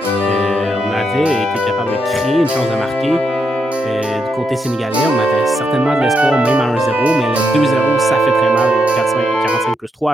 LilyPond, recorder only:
\new Staff \with { instrumentName = "Recorder" } { \time 4/4 \key d \mixolydian \tempo 4 = 99 b'16 d''8. e''8 fis''8 g''8 b'8 c''16 d''8. | e''2.~ e''8 r8 | a''1~ | a''4 a''4 a''4 c'''4 | }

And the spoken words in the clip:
euh, on avait été capable de créer une chance de marquer. Euh, du côté sénégalais, on avait certainement de l'espoir, même à 1-0, mais le 2-0, ça fait très mal. 45 plus 3.